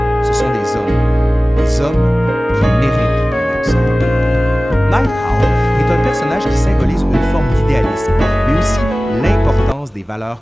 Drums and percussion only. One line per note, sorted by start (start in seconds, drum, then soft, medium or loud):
2.61 muted conga soft
2.61 low conga medium
2.96 high conga medium
3.32 muted conga soft
3.53 muted conga soft
3.66 high conga soft
3.87 high conga medium
4.00 muted conga soft
4.00 low conga medium
4.23 muted conga soft
4.35 high conga medium
4.70 high conga medium
4.92 muted conga soft
5.05 low conga medium
5.40 muted conga soft
5.40 low conga medium
5.62 muted conga soft
5.75 high conga medium
6.31 muted conga soft
6.45 high conga soft
6.67 high conga medium
6.80 low conga medium
7.02 muted conga soft
7.15 high conga medium
7.50 high conga medium
7.84 low conga medium
8.19 muted conga soft
8.19 low conga medium
8.54 high conga medium
9.24 high conga soft
9.45 high conga medium
9.58 low conga medium